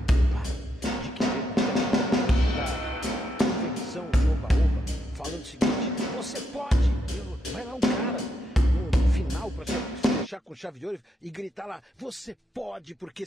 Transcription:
0.08 kick, closed hi-hat
0.45 closed hi-hat
0.82 snare, closed hi-hat
1.20 snare
1.57 snare
1.75 snare
1.93 snare
2.12 snare
2.29 kick, crash
2.66 closed hi-hat
3.02 snare, closed hi-hat
3.39 snare, closed hi-hat
3.76 closed hi-hat
4.14 kick, closed hi-hat
4.50 kick, closed hi-hat
4.87 closed hi-hat
5.24 closed hi-hat
5.61 snare, closed hi-hat
5.97 snare, closed hi-hat
6.35 closed hi-hat
6.71 kick, closed hi-hat
7.08 closed hi-hat
7.45 closed hi-hat
7.82 snare, closed hi-hat
8.18 closed hi-hat
8.56 kick, closed hi-hat
8.93 kick, closed hi-hat
9.30 closed hi-hat
9.67 snare, closed hi-hat
10.03 snare, closed hi-hat

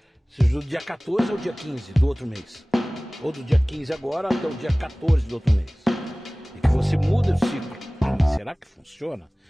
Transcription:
0.40 kick, closed hi-hat
0.61 closed hi-hat
0.80 closed hi-hat
1.00 closed hi-hat
1.19 snare, closed hi-hat
1.38 closed hi-hat
1.58 closed hi-hat
1.78 closed hi-hat
1.96 kick, closed hi-hat
2.16 closed hi-hat
2.36 closed hi-hat
2.55 closed hi-hat
2.74 snare, closed hi-hat
2.96 closed hi-hat
3.13 closed hi-hat
3.34 closed hi-hat
3.52 kick, closed hi-hat
3.73 closed hi-hat
3.92 closed hi-hat
4.12 closed hi-hat
4.31 snare, closed hi-hat
4.51 closed hi-hat
4.69 kick, closed hi-hat
4.90 closed hi-hat
5.08 kick, closed hi-hat
5.29 closed hi-hat
5.47 kick, closed hi-hat
5.67 closed hi-hat
5.86 snare, closed hi-hat
6.06 closed hi-hat
6.25 closed hi-hat
6.45 closed hi-hat
6.64 G1, kick, closed hi-hat
6.85 closed hi-hat
7.03 closed hi-hat
7.23 F1, closed hi-hat
7.42 snare, closed hi-hat
7.62 closed hi-hat
7.81 closed hi-hat
8.01 C2, closed hi-hat
8.20 D2, kick, closed hi-hat

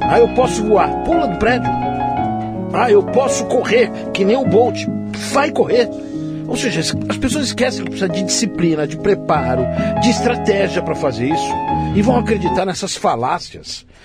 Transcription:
0.01 B1 G#5
0.43 F3
0.77 C#4 G#4 F#5
1.12 C#4 G#4 F5
1.48 B2
1.65 G#5
1.82 C#4 G#4 F#5
2.00 G#5
2.17 A2 F#5
2.55 F#3
2.92 C#4 A4
3.08 D#5
3.27 C#4 A4 C#5
3.66 A3
4.06 C#4 A4
4.24 D#5
4.44 G#2 E5
4.87 G#3
5.31 C#4 G#4
5.71 C#4 G#4 D#5
6.13 D#3
6.53 C#4 G#4
6.93 G#2
7.31 G#3
7.71 C4 G#4
8.09 C4 G#4 D#5
8.54 D#3
8.98 C4 G#4
9.35 E2 E5
9.57 D#5
9.77 G#3 E5
9.96 G#5
10.17 C#4 G#4 F#5
10.58 C#4 G#4
10.96 E3
11.31 C#4 G#4 G#5
11.50 A5
11.68 D#2 G#5
12.09 G#3
12.45 C4 F#4 A5

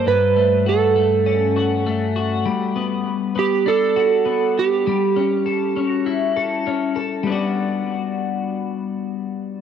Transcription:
Already playing: A#3 D4 A4
0.06 G2 B4
0.36 A3
0.66 F#4 A4
0.96 A3
1.26 C#4
1.56 F#4
1.86 A3
2.16 F#4
2.46 G3
2.76 B3
3.36 B3 G4
3.66 D4 A4
3.96 F#4
4.26 B3
4.59 G4
4.87 G3
5.16 C#4
5.46 A4
5.76 C#4
5.88 F#4
6.06 E4
6.36 A4
6.67 C#4
6.96 A4
7.23 G3 B3
7.30 D4 F#4

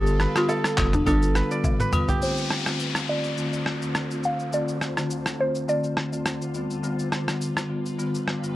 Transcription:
Already playing: G1 D4 G4 A4 B4 D5 F5
0.06 shaker
0.20 B4, cross-stick, shaker
0.35 D3 G3 B3 F4, cross-stick, high agogo, shaker
0.49 A4, low woodblock, shaker
0.64 cross-stick, shaker
0.77 F1 D3 G3 B3 F4, kick, clap, high agogo, shaker
0.93 D4, mid tom, shaker
1.06 G1 D3 G3 B3 D4 F4 A4, kick, high agogo, shaker
1.22 shaker
1.35 B4, cross-stick, shaker
1.51 D3 G3 B3 F4 D5, shaker
1.64 kick, high tom, low woodblock, shaker
1.80 B4, mid tom, shaker
1.92 D3 G3 B3 F4, mid tom, high agogo, shaker
2.08 G4, floor tom, shaker
2.21 D2 D3 A3 C4 F4 C5, downlifter, shaker
2.37 shaker
2.50 cross-stick, shaker
2.66 D3 A3 C4 F4, cross-stick, shaker
2.79 shaker
2.95 cross-stick, shaker
3.08 D3 A3 C4 F4 D5
3.24 shaker
3.37 D3 A3 C4 F4, shaker
3.53 shaker
3.66 cross-stick
3.81 D3 A3 C4 F4, shaker
3.95 cross-stick, shaker
4.10 D3 A3 C4 F4, shaker
4.23 F5, shaker
4.39 shaker
4.52 D3 A3 C4 F4 D5, shaker
4.68 shaker
4.81 cross-stick, shaker
4.97 D3 A3 C4 F4, cross-stick, shaker
5.10 shaker
5.26 cross-stick, shaker
5.39 D3 A3 C4 F4 C5
5.55 shaker
5.68 D3 A3 C4 F4 D5, shaker
5.84 shaker
5.97 cross-stick
6.12 D3 A3 C4 F4, shaker
6.26 cross-stick, shaker
6.42 shaker
6.54 G2 D3 G3 B3 F4 B4, shaker
6.70 shaker
6.83 D3 G3 B3 F4, shaker
6.99 shaker
7.12 cross-stick, shaker
7.28 D3 G3 B3 F4, cross-stick, shaker
7.41 shaker
7.57 cross-stick, shaker
7.70 D3 G3 B3 F4
7.86 shaker
7.98 D3 G3 B3 F4, shaker
8.14 shaker
8.28 cross-stick
8.43 D3 G3 B3 F4, shaker

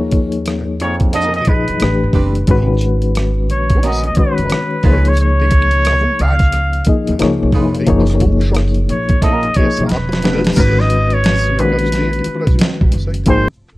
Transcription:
Already playing: D#2 F3 A#3 D#4 G#4 C#5
0.11 kick, closed hi-hat
0.32 closed hi-hat
0.46 cross-stick, closed hi-hat
0.80 F2 C#5, closed hi-hat
1.00 kick, closed hi-hat
1.13 F3 C#4 D#4 A#4 D#5, cross-stick, closed hi-hat
1.24 F#3
1.34 D#5, closed hi-hat
1.45 A#2 F3 D#4 B4, muted upright bass stroke, kick, closed hi-hat
1.49 G#4 D#5
1.68 F#2, closed hi-hat
1.80 A1 E3 A3 D4 G4, cross-stick, closed hi-hat
1.84 B4
2.04 G1
2.13 F#1 C4 D4 G4 B4, kick, open hi-hat
2.35 closed hi-hat
2.47 G#1 D#3 G#3 C#4 F#4 B4, kick, closed hi-hat
2.81 closed hi-hat
3.02 closed hi-hat
3.15 cross-stick, closed hi-hat
3.50 A#1 C#5, closed hi-hat
3.70 kick, closed hi-hat
3.83 B3 C#4 F#4 A#4 D#5, cross-stick, closed hi-hat
4.04 D#5, closed hi-hat
4.15 D#3 G#3 C#4 F#4 B4, kick, closed hi-hat
4.20 B4
4.26 C#5
4.38 F#1, closed hi-hat
4.50 cross-stick, closed hi-hat
4.83 C#2 F3 G#3 A#3 C#4 D#4 F4 G#4 B4 C5, kick, open hi-hat
4.87 B4
4.93 C#5
5.05 C#5, closed hi-hat
5.17 closed hi-hat
5.21 C#5
5.51 kick, closed hi-hat
5.71 closed hi-hat
5.85 cross-stick, closed hi-hat
6.19 C#2 F5, closed hi-hat
6.39 kick, closed hi-hat
6.52 cross-stick, closed hi-hat
6.73 closed hi-hat
6.85 F3 A#3 D#4 G#4, kick, closed hi-hat
6.89 D#5
7.07 D#2, closed hi-hat
7.19 C#2 F3 A#3 D#4 G#4 C#5, cross-stick, closed hi-hat
7.43 B1
7.52 F1 G#3 D#4 F4 B4, kick, open hi-hat
7.75 closed hi-hat
7.87 F#1 F3 A#3 D#4 G#4 C#5, kick, closed hi-hat
8.07 cross-stick, closed hi-hat
8.20 kick, closed hi-hat
8.41 closed hi-hat
8.55 cross-stick, closed hi-hat
8.74 closed hi-hat
8.89 A#1 C#5, closed hi-hat
9.09 kick, closed hi-hat
9.22 A#3 C#4 F4 A#4 D#5, kick, cross-stick, closed hi-hat
9.43 closed hi-hat
9.54 F3 A#3 D#4 G#4 C#5, muted upright bass stroke, kick, closed hi-hat
9.59 D#5
9.77 B1, closed hi-hat
9.86 A#4, closed hi-hat
9.91 E1 B4, snare
10.12 snare, closed hi-hat
10.22 E3 A3 B3 D4 G4 B4, snare, closed hi-hat
10.44 snare, closed hi-hat
10.56 G#1 D#3 G#3 C#4 F#4 A#4 B4, kick, closed hi-hat, crash
10.80 D#5, snare
10.90 closed hi-hat
11.10 C#5, closed hi-hat
11.24 snare, closed hi-hat
11.44 closed hi-hat
11.59 A#1 D#3 G#3 C#4 F#4 B4, closed hi-hat
11.79 closed hi-hat
11.92 snare, closed hi-hat
12.13 closed hi-hat
12.24 muted upright bass stroke, closed hi-hat
12.47 B1, kick, closed hi-hat
12.59 snare, closed hi-hat
12.81 A#1, kick
12.92 F#1, closed hi-hat
13.14 closed hi-hat
13.26 G#1 F3 A#3 D#4 G#4 C5, kick, closed hi-hat

